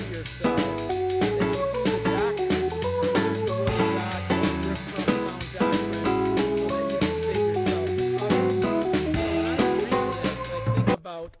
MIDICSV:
0, 0, Header, 1, 5, 480
1, 0, Start_track
1, 0, Key_signature, 4, "minor"
1, 0, Tempo, 322234
1, 1318, Time_signature, 4, 2, 24, 8
1, 16304, End_track
2, 0, Start_track
2, 0, Title_t, "Tonewheel organ"
2, 0, Program_c, 0, 16
2, 1328, Note_on_c, 0, 66, 87
2, 1817, Note_off_c, 0, 66, 0
2, 1819, Note_on_c, 0, 68, 81
2, 2303, Note_off_c, 0, 68, 0
2, 2305, Note_on_c, 0, 73, 98
2, 2571, Note_off_c, 0, 73, 0
2, 2591, Note_on_c, 0, 71, 86
2, 2753, Note_off_c, 0, 71, 0
2, 2780, Note_on_c, 0, 69, 93
2, 3216, Note_off_c, 0, 69, 0
2, 3247, Note_on_c, 0, 68, 95
2, 3521, Note_off_c, 0, 68, 0
2, 3555, Note_on_c, 0, 66, 81
2, 3993, Note_off_c, 0, 66, 0
2, 4046, Note_on_c, 0, 69, 80
2, 4201, Note_off_c, 0, 69, 0
2, 4231, Note_on_c, 0, 71, 91
2, 4702, Note_on_c, 0, 69, 87
2, 4708, Note_off_c, 0, 71, 0
2, 5184, Note_off_c, 0, 69, 0
2, 5202, Note_on_c, 0, 73, 91
2, 5487, Note_off_c, 0, 73, 0
2, 5495, Note_on_c, 0, 69, 88
2, 5923, Note_off_c, 0, 69, 0
2, 9037, Note_on_c, 0, 66, 87
2, 9402, Note_off_c, 0, 66, 0
2, 9420, Note_on_c, 0, 66, 69
2, 9488, Note_off_c, 0, 66, 0
2, 9517, Note_on_c, 0, 68, 88
2, 9945, Note_off_c, 0, 68, 0
2, 9984, Note_on_c, 0, 73, 96
2, 10418, Note_off_c, 0, 73, 0
2, 10463, Note_on_c, 0, 69, 93
2, 10897, Note_off_c, 0, 69, 0
2, 10955, Note_on_c, 0, 68, 98
2, 11244, Note_off_c, 0, 68, 0
2, 11261, Note_on_c, 0, 66, 90
2, 11420, Note_off_c, 0, 66, 0
2, 11438, Note_on_c, 0, 66, 88
2, 11725, Note_off_c, 0, 66, 0
2, 11745, Note_on_c, 0, 66, 89
2, 12169, Note_off_c, 0, 66, 0
2, 12235, Note_on_c, 0, 68, 79
2, 12376, Note_off_c, 0, 68, 0
2, 12398, Note_on_c, 0, 66, 85
2, 12871, Note_off_c, 0, 66, 0
2, 12883, Note_on_c, 0, 64, 86
2, 13140, Note_off_c, 0, 64, 0
2, 13182, Note_on_c, 0, 66, 97
2, 13486, Note_off_c, 0, 66, 0
2, 13497, Note_on_c, 0, 63, 61
2, 13621, Note_off_c, 0, 63, 0
2, 13642, Note_on_c, 0, 64, 92
2, 14244, Note_off_c, 0, 64, 0
2, 14306, Note_on_c, 0, 66, 88
2, 14569, Note_on_c, 0, 68, 84
2, 14599, Note_off_c, 0, 66, 0
2, 14652, Note_off_c, 0, 68, 0
2, 14775, Note_on_c, 0, 72, 84
2, 16146, Note_off_c, 0, 72, 0
2, 16304, End_track
3, 0, Start_track
3, 0, Title_t, "Hollow-body jazz guitar"
3, 0, Program_c, 1, 26
3, 660, Note_on_c, 1, 59, 68
3, 669, Note_on_c, 1, 64, 72
3, 680, Note_on_c, 1, 68, 64
3, 1283, Note_off_c, 1, 59, 0
3, 1288, Note_off_c, 1, 64, 0
3, 1294, Note_off_c, 1, 68, 0
3, 2088, Note_on_c, 1, 54, 57
3, 2103, Note_on_c, 1, 61, 68
3, 2107, Note_on_c, 1, 64, 69
3, 2110, Note_on_c, 1, 69, 64
3, 2256, Note_off_c, 1, 54, 0
3, 2263, Note_off_c, 1, 61, 0
3, 2265, Note_off_c, 1, 64, 0
3, 2267, Note_off_c, 1, 69, 0
3, 3054, Note_on_c, 1, 54, 58
3, 3060, Note_on_c, 1, 61, 62
3, 3064, Note_on_c, 1, 64, 60
3, 3068, Note_on_c, 1, 69, 58
3, 3219, Note_off_c, 1, 54, 0
3, 3221, Note_off_c, 1, 61, 0
3, 3224, Note_off_c, 1, 64, 0
3, 3226, Note_off_c, 1, 69, 0
3, 4693, Note_on_c, 1, 54, 54
3, 4700, Note_on_c, 1, 61, 60
3, 4709, Note_on_c, 1, 64, 65
3, 4709, Note_on_c, 1, 69, 66
3, 4954, Note_off_c, 1, 54, 0
3, 4958, Note_off_c, 1, 61, 0
3, 4962, Note_off_c, 1, 69, 0
3, 4963, Note_off_c, 1, 64, 0
3, 5640, Note_on_c, 1, 54, 61
3, 5651, Note_on_c, 1, 61, 63
3, 5653, Note_on_c, 1, 64, 73
3, 5656, Note_on_c, 1, 69, 64
3, 5908, Note_off_c, 1, 54, 0
3, 5913, Note_off_c, 1, 61, 0
3, 5914, Note_off_c, 1, 64, 0
3, 5916, Note_off_c, 1, 69, 0
3, 6405, Note_on_c, 1, 54, 75
3, 6412, Note_on_c, 1, 61, 79
3, 6420, Note_on_c, 1, 64, 80
3, 6423, Note_on_c, 1, 69, 88
3, 7035, Note_off_c, 1, 54, 0
3, 7039, Note_off_c, 1, 61, 0
3, 7043, Note_off_c, 1, 64, 0
3, 7044, Note_off_c, 1, 69, 0
3, 7565, Note_on_c, 1, 56, 62
3, 7568, Note_on_c, 1, 59, 65
3, 7583, Note_on_c, 1, 64, 65
3, 7830, Note_off_c, 1, 56, 0
3, 7832, Note_off_c, 1, 59, 0
3, 7839, Note_off_c, 1, 64, 0
3, 8348, Note_on_c, 1, 56, 67
3, 8355, Note_on_c, 1, 59, 70
3, 8370, Note_on_c, 1, 64, 73
3, 8967, Note_off_c, 1, 56, 0
3, 8970, Note_off_c, 1, 59, 0
3, 8978, Note_off_c, 1, 64, 0
3, 8997, Note_on_c, 1, 56, 60
3, 9014, Note_on_c, 1, 64, 59
3, 9016, Note_on_c, 1, 61, 64
3, 10328, Note_off_c, 1, 56, 0
3, 10337, Note_off_c, 1, 64, 0
3, 10338, Note_off_c, 1, 61, 0
3, 12379, Note_on_c, 1, 54, 61
3, 12385, Note_on_c, 1, 59, 55
3, 12397, Note_on_c, 1, 60, 72
3, 12637, Note_off_c, 1, 54, 0
3, 12640, Note_off_c, 1, 59, 0
3, 12646, Note_off_c, 1, 60, 0
3, 12861, Note_on_c, 1, 56, 52
3, 12862, Note_on_c, 1, 59, 48
3, 12881, Note_on_c, 1, 64, 57
3, 13118, Note_off_c, 1, 56, 0
3, 13119, Note_off_c, 1, 59, 0
3, 13128, Note_off_c, 1, 64, 0
3, 14277, Note_on_c, 1, 56, 51
3, 14292, Note_on_c, 1, 59, 59
3, 14307, Note_on_c, 1, 64, 64
3, 14546, Note_off_c, 1, 56, 0
3, 14553, Note_off_c, 1, 59, 0
3, 14561, Note_off_c, 1, 64, 0
3, 14771, Note_on_c, 1, 56, 54
3, 14771, Note_on_c, 1, 60, 57
3, 14780, Note_on_c, 1, 66, 62
3, 14784, Note_on_c, 1, 71, 62
3, 15033, Note_off_c, 1, 56, 0
3, 15033, Note_off_c, 1, 60, 0
3, 15037, Note_off_c, 1, 66, 0
3, 15039, Note_off_c, 1, 71, 0
3, 16192, Note_on_c, 1, 56, 54
3, 16201, Note_on_c, 1, 60, 51
3, 16209, Note_on_c, 1, 66, 58
3, 16214, Note_on_c, 1, 71, 57
3, 16304, Note_off_c, 1, 56, 0
3, 16304, Note_off_c, 1, 60, 0
3, 16304, Note_off_c, 1, 66, 0
3, 16304, Note_off_c, 1, 71, 0
3, 16304, End_track
4, 0, Start_track
4, 0, Title_t, "Tonewheel organ"
4, 0, Program_c, 2, 16
4, 0, Note_on_c, 2, 33, 77
4, 343, Note_off_c, 2, 33, 0
4, 372, Note_on_c, 2, 35, 74
4, 831, Note_off_c, 2, 35, 0
4, 842, Note_on_c, 2, 32, 89
4, 1306, Note_off_c, 2, 32, 0
4, 1324, Note_on_c, 2, 30, 73
4, 1787, Note_off_c, 2, 30, 0
4, 1794, Note_on_c, 2, 33, 86
4, 2262, Note_off_c, 2, 33, 0
4, 2278, Note_on_c, 2, 35, 82
4, 2744, Note_off_c, 2, 35, 0
4, 2762, Note_on_c, 2, 33, 91
4, 3226, Note_off_c, 2, 33, 0
4, 3243, Note_on_c, 2, 37, 85
4, 3706, Note_off_c, 2, 37, 0
4, 3721, Note_on_c, 2, 40, 79
4, 4185, Note_off_c, 2, 40, 0
4, 4203, Note_on_c, 2, 42, 82
4, 4476, Note_off_c, 2, 42, 0
4, 4493, Note_on_c, 2, 42, 39
4, 4585, Note_off_c, 2, 42, 0
4, 4685, Note_on_c, 2, 44, 95
4, 5147, Note_off_c, 2, 44, 0
4, 5166, Note_on_c, 2, 45, 81
4, 5627, Note_off_c, 2, 45, 0
4, 5627, Note_on_c, 2, 44, 79
4, 6098, Note_off_c, 2, 44, 0
4, 6122, Note_on_c, 2, 42, 80
4, 6585, Note_off_c, 2, 42, 0
4, 6607, Note_on_c, 2, 39, 94
4, 7068, Note_off_c, 2, 39, 0
4, 7081, Note_on_c, 2, 37, 81
4, 7545, Note_off_c, 2, 37, 0
4, 7558, Note_on_c, 2, 36, 80
4, 8023, Note_off_c, 2, 36, 0
4, 8041, Note_on_c, 2, 35, 86
4, 8317, Note_off_c, 2, 35, 0
4, 8344, Note_on_c, 2, 35, 36
4, 8433, Note_off_c, 2, 35, 0
4, 8518, Note_on_c, 2, 32, 90
4, 8983, Note_off_c, 2, 32, 0
4, 9003, Note_on_c, 2, 33, 82
4, 9466, Note_off_c, 2, 33, 0
4, 9481, Note_on_c, 2, 35, 89
4, 9945, Note_off_c, 2, 35, 0
4, 9963, Note_on_c, 2, 37, 77
4, 10426, Note_off_c, 2, 37, 0
4, 10442, Note_on_c, 2, 40, 90
4, 10906, Note_off_c, 2, 40, 0
4, 10922, Note_on_c, 2, 44, 76
4, 11385, Note_off_c, 2, 44, 0
4, 11398, Note_on_c, 2, 42, 81
4, 11863, Note_off_c, 2, 42, 0
4, 11880, Note_on_c, 2, 47, 90
4, 12344, Note_off_c, 2, 47, 0
4, 12353, Note_on_c, 2, 44, 98
4, 12821, Note_off_c, 2, 44, 0
4, 12832, Note_on_c, 2, 37, 84
4, 13300, Note_off_c, 2, 37, 0
4, 13315, Note_on_c, 2, 39, 82
4, 13755, Note_on_c, 2, 40, 82
4, 13782, Note_off_c, 2, 39, 0
4, 14241, Note_off_c, 2, 40, 0
4, 14272, Note_on_c, 2, 37, 97
4, 14740, Note_off_c, 2, 37, 0
4, 14755, Note_on_c, 2, 32, 86
4, 15221, Note_off_c, 2, 32, 0
4, 15234, Note_on_c, 2, 35, 89
4, 15695, Note_on_c, 2, 33, 78
4, 15701, Note_off_c, 2, 35, 0
4, 16164, Note_on_c, 2, 32, 96
4, 16171, Note_off_c, 2, 33, 0
4, 16304, Note_off_c, 2, 32, 0
4, 16304, End_track
5, 0, Start_track
5, 0, Title_t, "Drums"
5, 200, Note_on_c, 9, 51, 43
5, 349, Note_off_c, 9, 51, 0
5, 373, Note_on_c, 9, 36, 22
5, 380, Note_on_c, 9, 51, 61
5, 522, Note_off_c, 9, 36, 0
5, 529, Note_off_c, 9, 51, 0
5, 681, Note_on_c, 9, 51, 43
5, 830, Note_off_c, 9, 51, 0
5, 850, Note_on_c, 9, 36, 23
5, 853, Note_on_c, 9, 44, 66
5, 853, Note_on_c, 9, 51, 69
5, 855, Note_on_c, 9, 38, 72
5, 999, Note_off_c, 9, 36, 0
5, 1002, Note_off_c, 9, 44, 0
5, 1002, Note_off_c, 9, 51, 0
5, 1004, Note_off_c, 9, 38, 0
5, 1159, Note_on_c, 9, 51, 49
5, 1308, Note_off_c, 9, 51, 0
5, 1330, Note_on_c, 9, 36, 23
5, 1337, Note_on_c, 9, 51, 53
5, 1479, Note_off_c, 9, 36, 0
5, 1486, Note_off_c, 9, 51, 0
5, 1634, Note_on_c, 9, 51, 44
5, 1783, Note_off_c, 9, 51, 0
5, 1806, Note_on_c, 9, 44, 62
5, 1806, Note_on_c, 9, 51, 62
5, 1807, Note_on_c, 9, 38, 65
5, 1808, Note_on_c, 9, 36, 16
5, 1955, Note_off_c, 9, 44, 0
5, 1955, Note_off_c, 9, 51, 0
5, 1956, Note_off_c, 9, 38, 0
5, 1957, Note_off_c, 9, 36, 0
5, 2112, Note_on_c, 9, 51, 44
5, 2261, Note_off_c, 9, 51, 0
5, 2279, Note_on_c, 9, 51, 61
5, 2287, Note_on_c, 9, 36, 19
5, 2428, Note_off_c, 9, 51, 0
5, 2436, Note_off_c, 9, 36, 0
5, 2594, Note_on_c, 9, 51, 46
5, 2743, Note_off_c, 9, 51, 0
5, 2759, Note_on_c, 9, 44, 58
5, 2759, Note_on_c, 9, 51, 73
5, 2761, Note_on_c, 9, 38, 72
5, 2766, Note_on_c, 9, 36, 26
5, 2908, Note_off_c, 9, 44, 0
5, 2908, Note_off_c, 9, 51, 0
5, 2910, Note_off_c, 9, 38, 0
5, 2915, Note_off_c, 9, 36, 0
5, 3065, Note_on_c, 9, 51, 49
5, 3214, Note_off_c, 9, 51, 0
5, 3245, Note_on_c, 9, 51, 58
5, 3250, Note_on_c, 9, 36, 25
5, 3394, Note_off_c, 9, 51, 0
5, 3399, Note_off_c, 9, 36, 0
5, 3535, Note_on_c, 9, 51, 48
5, 3683, Note_off_c, 9, 51, 0
5, 3725, Note_on_c, 9, 44, 50
5, 3725, Note_on_c, 9, 51, 66
5, 3726, Note_on_c, 9, 36, 17
5, 3727, Note_on_c, 9, 38, 67
5, 3874, Note_off_c, 9, 44, 0
5, 3874, Note_off_c, 9, 51, 0
5, 3875, Note_off_c, 9, 36, 0
5, 3875, Note_off_c, 9, 38, 0
5, 4025, Note_on_c, 9, 51, 44
5, 4174, Note_off_c, 9, 51, 0
5, 4200, Note_on_c, 9, 51, 62
5, 4207, Note_on_c, 9, 36, 25
5, 4349, Note_off_c, 9, 51, 0
5, 4356, Note_off_c, 9, 36, 0
5, 4506, Note_on_c, 9, 51, 45
5, 4507, Note_on_c, 9, 38, 44
5, 4655, Note_off_c, 9, 51, 0
5, 4656, Note_off_c, 9, 38, 0
5, 4689, Note_on_c, 9, 36, 19
5, 4689, Note_on_c, 9, 44, 53
5, 4689, Note_on_c, 9, 51, 73
5, 4690, Note_on_c, 9, 38, 66
5, 4838, Note_off_c, 9, 36, 0
5, 4838, Note_off_c, 9, 44, 0
5, 4838, Note_off_c, 9, 51, 0
5, 4839, Note_off_c, 9, 38, 0
5, 4986, Note_on_c, 9, 51, 49
5, 5135, Note_off_c, 9, 51, 0
5, 5169, Note_on_c, 9, 51, 57
5, 5170, Note_on_c, 9, 36, 23
5, 5318, Note_off_c, 9, 51, 0
5, 5319, Note_off_c, 9, 36, 0
5, 5467, Note_on_c, 9, 49, 70
5, 5472, Note_on_c, 9, 36, 83
5, 5616, Note_off_c, 9, 49, 0
5, 5621, Note_off_c, 9, 36, 0
5, 5650, Note_on_c, 9, 44, 64
5, 5799, Note_off_c, 9, 44, 0
5, 5951, Note_on_c, 9, 51, 44
5, 6099, Note_off_c, 9, 51, 0
5, 6126, Note_on_c, 9, 51, 61
5, 6130, Note_on_c, 9, 36, 21
5, 6275, Note_off_c, 9, 51, 0
5, 6279, Note_off_c, 9, 36, 0
5, 6420, Note_on_c, 9, 51, 50
5, 6569, Note_off_c, 9, 51, 0
5, 6600, Note_on_c, 9, 44, 57
5, 6600, Note_on_c, 9, 51, 77
5, 6602, Note_on_c, 9, 38, 73
5, 6607, Note_on_c, 9, 36, 26
5, 6749, Note_off_c, 9, 44, 0
5, 6749, Note_off_c, 9, 51, 0
5, 6751, Note_off_c, 9, 38, 0
5, 6756, Note_off_c, 9, 36, 0
5, 6893, Note_on_c, 9, 51, 49
5, 7042, Note_off_c, 9, 51, 0
5, 7078, Note_on_c, 9, 51, 56
5, 7084, Note_on_c, 9, 36, 23
5, 7227, Note_off_c, 9, 51, 0
5, 7233, Note_off_c, 9, 36, 0
5, 7253, Note_on_c, 9, 38, 25
5, 7385, Note_on_c, 9, 51, 43
5, 7402, Note_off_c, 9, 38, 0
5, 7419, Note_on_c, 9, 38, 43
5, 7534, Note_off_c, 9, 51, 0
5, 7564, Note_on_c, 9, 44, 53
5, 7564, Note_on_c, 9, 51, 66
5, 7565, Note_off_c, 9, 38, 0
5, 7565, Note_on_c, 9, 38, 64
5, 7570, Note_on_c, 9, 36, 20
5, 7713, Note_off_c, 9, 44, 0
5, 7713, Note_off_c, 9, 51, 0
5, 7714, Note_off_c, 9, 38, 0
5, 7719, Note_off_c, 9, 36, 0
5, 7869, Note_on_c, 9, 51, 44
5, 8018, Note_off_c, 9, 51, 0
5, 8050, Note_on_c, 9, 51, 66
5, 8052, Note_on_c, 9, 36, 22
5, 8199, Note_off_c, 9, 51, 0
5, 8201, Note_off_c, 9, 36, 0
5, 8345, Note_on_c, 9, 51, 46
5, 8494, Note_off_c, 9, 51, 0
5, 8525, Note_on_c, 9, 44, 70
5, 8525, Note_on_c, 9, 51, 69
5, 8527, Note_on_c, 9, 38, 72
5, 8530, Note_on_c, 9, 36, 24
5, 8674, Note_off_c, 9, 44, 0
5, 8674, Note_off_c, 9, 51, 0
5, 8676, Note_off_c, 9, 38, 0
5, 8679, Note_off_c, 9, 36, 0
5, 8830, Note_on_c, 9, 51, 50
5, 8979, Note_off_c, 9, 51, 0
5, 9011, Note_on_c, 9, 36, 23
5, 9015, Note_on_c, 9, 51, 60
5, 9160, Note_off_c, 9, 36, 0
5, 9164, Note_off_c, 9, 51, 0
5, 9311, Note_on_c, 9, 51, 46
5, 9460, Note_off_c, 9, 51, 0
5, 9485, Note_on_c, 9, 44, 64
5, 9485, Note_on_c, 9, 51, 68
5, 9486, Note_on_c, 9, 38, 64
5, 9489, Note_on_c, 9, 36, 22
5, 9634, Note_off_c, 9, 44, 0
5, 9634, Note_off_c, 9, 51, 0
5, 9635, Note_off_c, 9, 38, 0
5, 9638, Note_off_c, 9, 36, 0
5, 9789, Note_on_c, 9, 51, 49
5, 9938, Note_off_c, 9, 51, 0
5, 9961, Note_on_c, 9, 51, 61
5, 9964, Note_on_c, 9, 36, 19
5, 10110, Note_off_c, 9, 51, 0
5, 10113, Note_off_c, 9, 36, 0
5, 10270, Note_on_c, 9, 51, 48
5, 10419, Note_off_c, 9, 51, 0
5, 10444, Note_on_c, 9, 36, 20
5, 10446, Note_on_c, 9, 44, 55
5, 10446, Note_on_c, 9, 51, 78
5, 10447, Note_on_c, 9, 38, 73
5, 10593, Note_off_c, 9, 36, 0
5, 10595, Note_off_c, 9, 44, 0
5, 10595, Note_off_c, 9, 51, 0
5, 10596, Note_off_c, 9, 38, 0
5, 10762, Note_on_c, 9, 51, 49
5, 10911, Note_off_c, 9, 51, 0
5, 10929, Note_on_c, 9, 36, 23
5, 10938, Note_on_c, 9, 51, 65
5, 11078, Note_off_c, 9, 36, 0
5, 11087, Note_off_c, 9, 51, 0
5, 11233, Note_on_c, 9, 51, 45
5, 11382, Note_off_c, 9, 51, 0
5, 11405, Note_on_c, 9, 36, 25
5, 11412, Note_on_c, 9, 44, 52
5, 11412, Note_on_c, 9, 51, 60
5, 11414, Note_on_c, 9, 38, 64
5, 11554, Note_off_c, 9, 36, 0
5, 11561, Note_off_c, 9, 44, 0
5, 11561, Note_off_c, 9, 51, 0
5, 11563, Note_off_c, 9, 38, 0
5, 11715, Note_on_c, 9, 51, 47
5, 11864, Note_off_c, 9, 51, 0
5, 11886, Note_on_c, 9, 36, 23
5, 11890, Note_on_c, 9, 51, 59
5, 12035, Note_off_c, 9, 36, 0
5, 12039, Note_off_c, 9, 51, 0
5, 12187, Note_on_c, 9, 51, 48
5, 12336, Note_off_c, 9, 51, 0
5, 12361, Note_on_c, 9, 36, 26
5, 12362, Note_on_c, 9, 44, 54
5, 12362, Note_on_c, 9, 51, 73
5, 12364, Note_on_c, 9, 38, 71
5, 12510, Note_off_c, 9, 36, 0
5, 12511, Note_off_c, 9, 44, 0
5, 12511, Note_off_c, 9, 51, 0
5, 12513, Note_off_c, 9, 38, 0
5, 12655, Note_on_c, 9, 51, 47
5, 12804, Note_off_c, 9, 51, 0
5, 12836, Note_on_c, 9, 36, 25
5, 12836, Note_on_c, 9, 51, 61
5, 12985, Note_off_c, 9, 36, 0
5, 12985, Note_off_c, 9, 51, 0
5, 13128, Note_on_c, 9, 51, 45
5, 13277, Note_off_c, 9, 51, 0
5, 13305, Note_on_c, 9, 44, 60
5, 13305, Note_on_c, 9, 51, 68
5, 13307, Note_on_c, 9, 38, 72
5, 13316, Note_on_c, 9, 36, 17
5, 13454, Note_off_c, 9, 44, 0
5, 13454, Note_off_c, 9, 51, 0
5, 13456, Note_off_c, 9, 38, 0
5, 13465, Note_off_c, 9, 36, 0
5, 13613, Note_on_c, 9, 49, 77
5, 13615, Note_on_c, 9, 36, 89
5, 13762, Note_off_c, 9, 49, 0
5, 13763, Note_off_c, 9, 36, 0
5, 14101, Note_on_c, 9, 51, 45
5, 14250, Note_off_c, 9, 51, 0
5, 14281, Note_on_c, 9, 36, 22
5, 14282, Note_on_c, 9, 44, 57
5, 14282, Note_on_c, 9, 51, 77
5, 14283, Note_on_c, 9, 38, 73
5, 14430, Note_off_c, 9, 36, 0
5, 14431, Note_off_c, 9, 44, 0
5, 14431, Note_off_c, 9, 51, 0
5, 14432, Note_off_c, 9, 38, 0
5, 14588, Note_on_c, 9, 51, 49
5, 14737, Note_off_c, 9, 51, 0
5, 14764, Note_on_c, 9, 36, 18
5, 14773, Note_on_c, 9, 51, 61
5, 14913, Note_off_c, 9, 36, 0
5, 14922, Note_off_c, 9, 51, 0
5, 15077, Note_on_c, 9, 51, 43
5, 15226, Note_off_c, 9, 51, 0
5, 15242, Note_on_c, 9, 36, 22
5, 15253, Note_on_c, 9, 44, 58
5, 15253, Note_on_c, 9, 51, 63
5, 15255, Note_on_c, 9, 38, 64
5, 15391, Note_off_c, 9, 36, 0
5, 15402, Note_off_c, 9, 44, 0
5, 15402, Note_off_c, 9, 51, 0
5, 15404, Note_off_c, 9, 38, 0
5, 15554, Note_on_c, 9, 51, 49
5, 15703, Note_off_c, 9, 51, 0
5, 15887, Note_on_c, 9, 47, 59
5, 16036, Note_off_c, 9, 47, 0
5, 16044, Note_on_c, 9, 47, 78
5, 16193, Note_off_c, 9, 47, 0
5, 16208, Note_on_c, 9, 44, 69
5, 16210, Note_on_c, 9, 38, 64
5, 16304, Note_off_c, 9, 38, 0
5, 16304, Note_off_c, 9, 44, 0
5, 16304, End_track
0, 0, End_of_file